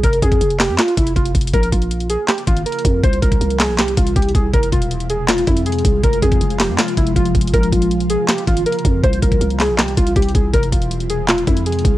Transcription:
0.03 808-style bass F1, synth keys A#4, kick, closed hi-hat
0.13 closed hi-hat
0.22 808-style bass F2, synth keys G#4, kick, closed hi-hat
0.32 kick, closed hi-hat
0.41 808-style bass F1, closed hi-hat
0.50 closed hi-hat
0.60 synth keys G4, snare, clap, open hi-hat
0.69 808-style bass F2
0.79 synth keys F4, snare, clap, closed hi-hat
0.88 closed hi-hat
0.97 808-style bass F1, synth keys E4, kick, closed hi-hat
1.07 closed hi-hat
1.16 808-style bass F1, synth keys F4, kick, closed hi-hat
1.26 closed hi-hat
1.35 808-style bass F1, kick, closed hi-hat
1.41 closed hi-hat
1.47 closed hi-hat
1.53 808-style bass A#1, ambient pad C#3 F3 A#3 F4, synth keys A#4, kick, closed hi-hat
1.63 closed hi-hat
1.72 808-style bass A#1, synth keys F4, kick, closed hi-hat
1.82 closed hi-hat
1.91 closed hi-hat
2.00 closed hi-hat
2.10 synth keys G#4, closed hi-hat
2.28 synth keys G4, snare, clap, closed hi-hat
2.38 closed hi-hat
2.47 808-style bass G#1, synth keys F4, kick, closed hi-hat
2.57 closed hi-hat
2.66 synth keys A#4, closed hi-hat
2.72 closed hi-hat
2.79 closed hi-hat
2.85 808-style bass F2, kick, closed hi-hat
3.03 808-style bass C2, ambient pad C3 E3 G3 E4, synth keys C5, kick, closed hi-hat
3.13 closed hi-hat
3.22 808-style bass C2, synth keys A#4, kick, closed hi-hat
3.32 kick, closed hi-hat
3.41 808-style bass C2, closed hi-hat
3.50 closed hi-hat
3.60 synth keys G#4, snare, clap, open hi-hat
3.69 808-style bass A#1
3.78 synth keys G4, snare, clap, closed hi-hat
3.83 808-style bass C2
3.88 closed hi-hat
3.97 808-style bass C2, synth keys F4, kick, closed hi-hat
4.07 closed hi-hat
4.16 808-style bass C2, synth keys G4, kick, closed hi-hat
4.22 closed hi-hat
4.29 closed hi-hat
4.35 808-style bass C2, synth keys G#4, kick, closed hi-hat
4.53 808-style bass F1, ambient pad F3 G#3 F4, synth keys A#4, kick, closed hi-hat
4.63 closed hi-hat
4.72 808-style bass E1, synth keys F4, kick, closed hi-hat
4.82 closed hi-hat
4.91 closed hi-hat
5.00 closed hi-hat
5.10 synth keys G#4, closed hi-hat
5.28 synth keys F4, snare, clap, closed hi-hat
5.38 closed hi-hat
5.47 808-style bass F2, synth keys E4, kick, closed hi-hat
5.57 closed hi-hat
5.66 synth keys G#4, closed hi-hat
5.72 closed hi-hat
5.79 closed hi-hat
5.85 808-style bass C2, kick, closed hi-hat
6.04 808-style bass F1, synth keys A#4, kick, closed hi-hat
6.13 closed hi-hat
6.22 808-style bass F2, synth keys G#4, kick, closed hi-hat
6.32 kick, closed hi-hat
6.41 808-style bass F1, closed hi-hat
6.50 closed hi-hat
6.60 synth keys G4, snare, clap, open hi-hat
6.69 808-style bass F2
6.78 synth keys F4, snare, clap, closed hi-hat
6.88 closed hi-hat
6.97 808-style bass F1, synth keys E4, kick, closed hi-hat
7.07 closed hi-hat
7.16 808-style bass F1, synth keys F4, kick, closed hi-hat
7.25 closed hi-hat
7.35 808-style bass F1, kick, closed hi-hat
7.41 closed hi-hat
7.47 closed hi-hat
7.53 808-style bass A#1, ambient pad C#3 A#3 F4, synth keys A#4, kick, closed hi-hat
7.63 closed hi-hat
7.72 808-style bass A#1, synth keys F4, kick, closed hi-hat
7.82 closed hi-hat
7.91 closed hi-hat
8.00 closed hi-hat
8.10 synth keys G#4, closed hi-hat
8.29 synth keys G4, snare, clap, closed hi-hat
8.38 closed hi-hat
8.47 808-style bass G#1, synth keys F4, kick, closed hi-hat
8.57 closed hi-hat
8.66 synth keys A#4, closed hi-hat
8.72 closed hi-hat
8.79 closed hi-hat
8.85 808-style bass F2, kick, closed hi-hat
9.03 808-style bass C2, ambient pad C3 E3 G3 E4, synth keys C5, kick, closed hi-hat
9.13 closed hi-hat
9.22 808-style bass C2, synth keys A#4, kick, closed hi-hat
9.32 kick, closed hi-hat
9.41 808-style bass C2, closed hi-hat
9.50 closed hi-hat
9.60 synth keys G#4, snare, clap, open hi-hat
9.69 808-style bass A#1
9.79 synth keys G4, snare, clap, closed hi-hat
9.83 808-style bass C2
9.88 closed hi-hat
9.97 808-style bass C2, synth keys F4, kick, closed hi-hat
10.07 closed hi-hat
10.16 808-style bass C2, synth keys G4, kick, closed hi-hat
10.22 closed hi-hat
10.29 closed hi-hat
10.35 808-style bass C2, synth keys G#4, kick, closed hi-hat
10.53 808-style bass F1, ambient pad F3 G#3 F4, synth keys A#4, kick, closed hi-hat
10.63 closed hi-hat
10.72 808-style bass E1, synth keys F4, kick, closed hi-hat
10.82 closed hi-hat
10.91 closed hi-hat
11.00 closed hi-hat
11.10 synth keys G#4, closed hi-hat
11.28 synth keys F4, snare, clap, closed hi-hat
11.38 closed hi-hat
11.47 808-style bass F2, synth keys E4, kick, closed hi-hat
11.57 closed hi-hat
11.66 synth keys G#4, closed hi-hat
11.72 closed hi-hat
11.79 closed hi-hat
11.85 808-style bass C2, kick, closed hi-hat

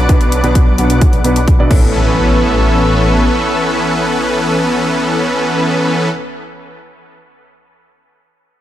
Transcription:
Already playing: analog synth pad B4 D5 F#5 D6
0.09 detuned saw bass B1, felt piano B2 B3 D4 F#4 B4, supersaw synth F#3 B3 D4 B4 D5, kick, closed hi-hat
0.21 closed hi-hat
0.32 closed hi-hat
0.43 detuned saw bass B1, felt piano B2 B3 D4 F#4 B4, supersaw synth F#3 B3 D4 B4 D5, closed hi-hat
0.55 kick, closed hi-hat
0.78 detuned saw bass B1, felt piano B2 B3 D4 F#4 B4, supersaw synth F#3 B3 D4 B4 F#5, closed hi-hat
0.90 closed hi-hat
1.01 kick, closed hi-hat
1.13 closed hi-hat
1.24 detuned saw bass B1, felt piano B2 B3 D4 F#4 B4, supersaw synth F#3 B3 D4 B4 F#5, closed hi-hat
1.36 closed hi-hat
1.48 kick, closed hi-hat
1.59 detuned saw bass B1, felt piano B2 B3 D4 F#4 D5, supersaw synth F#3 B3 D4 B4 E5
1.69 detuned saw bass A1, supersaw synth E3 B3 C#4 A4 B4, felt piano B3 C#4 E4 A4, analog synth pad B3 A4 C#5 E5, kick, crash, impact

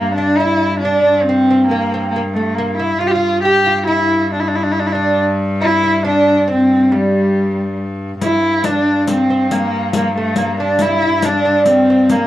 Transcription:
Already playing: viola da gamba G2, cello A#3, lute A#3
0.15 cello D4, lute D4
0.37 cello E4, lute E4
0.80 cello D4
0.85 lute D4
1.23 cello C4
1.29 lute C4
1.50 lute C4
1.67 cello A#3
1.71 lute A#3
1.94 lute C4
2.11 cello A#3
2.16 lute A#3
2.34 cello A3, lute A3
2.55 cello A#3, lute A#3
2.77 cello E4, lute E4
2.99 viola da gamba G2, cello F4, lute F4
3.07 cello F4 G4
3.16 lute F4
3.43 cello G4, lute G4
3.66 lute F4
3.87 cello E4, lute E4
4.33 cello D4
4.40 cello E4
4.48 cello D4
4.55 cello E4
4.63 cello D4
4.72 cello E4
4.79 cello D4
4.87 cello E4
4.93 cello D4, lute D4
5.62 cello E4, lute E4
5.84 lute E4
6.05 lute D4, cello D4
6.48 lute C4, cello C4
6.92 lute G3, cello G3
8.19 viola da gamba G2, cello E4, lute E4, riq
8.64 cello D4, lute D4, riq
9.07 cello C4, lute C4, riq
9.30 lute C4
9.51 lute A#3, cello A#3, riq
9.93 cello A#3, lute A#3, riq
10.16 cello A3, lute A3
10.36 cello A#3, lute A#3, riq
10.60 cello D4, lute D4
10.79 cello E4, lute E4, riq
11.02 lute E4
11.22 lute D4, cello D4, riq
11.45 lute D4
11.66 lute C4, cello C4, riq
11.90 lute C4
12.10 cello A#3, lute A#3, riq

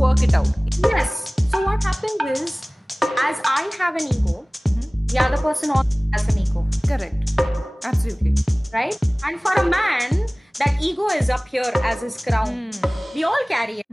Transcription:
Already playing: sub bass C#2
0.17 closed hi-hat, shaker
0.29 kick, closed hi-hat, shaker
0.45 closed hi-hat, shaker
0.56 sub bass G#1
0.72 closed hi-hat, shaker
0.84 kick, snare, closed hi-hat, shaker
0.99 low woodblock, shaker
1.26 closed hi-hat, shaker
1.38 kick, closed hi-hat, shaker
1.53 low woodblock, shaker
1.66 sub bass G#1
1.81 shaker
1.93 closed hi-hat, shaker
2.08 closed hi-hat, shaker
2.20 low woodblock
2.35 closed hi-hat, shaker
2.47 closed hi-hat, shaker
2.63 closed hi-hat, shaker
2.90 closed hi-hat, shaker
3.02 snare, closed hi-hat, shaker
3.17 closed hi-hat, shaker
3.44 closed hi-hat, low woodblock, shaker
3.56 closed hi-hat, shaker
3.71 closed hi-hat, shaker
3.99 closed hi-hat, shaker
4.11 sub bass C#2, kick, shaker
4.27 shaker
4.54 shaker
4.66 kick, shaker
4.82 shaker
4.93 sub bass G#1
5.09 shaker
5.20 kick, snare, shaker
5.36 shaker
5.63 shaker
5.75 sub bass G#1, kick, shaker
5.91 shaker
6.18 shaker
6.29 kick, shaker
6.45 shaker
6.72 shaker
6.84 kick, shaker
7.00 shaker
7.11 sub bass G#1
7.27 shaker
7.38 kick, snare, shaker
7.55 shaker
7.82 shaker
7.93 kick, shaker
8.09 shaker
8.21 sub bass C#2
8.37 shaker
8.48 kick, shaker
8.64 shaker
8.91 shaker
9.02 kick, shaker
9.19 shaker
9.46 shaker
9.57 kick, snare, shaker
9.73 shaker
10.00 shaker
10.11 kick, shaker
10.28 shaker
10.55 shaker
10.66 kick, shaker
10.82 shaker
11.09 shaker
11.20 kick, shaker
11.37 shaker
11.64 shaker
11.75 kick, snare, shaker
11.91 shaker
12.18 shaker
12.29 kick, shaker
12.45 shaker
12.73 shaker
12.83 kick, snare, crash

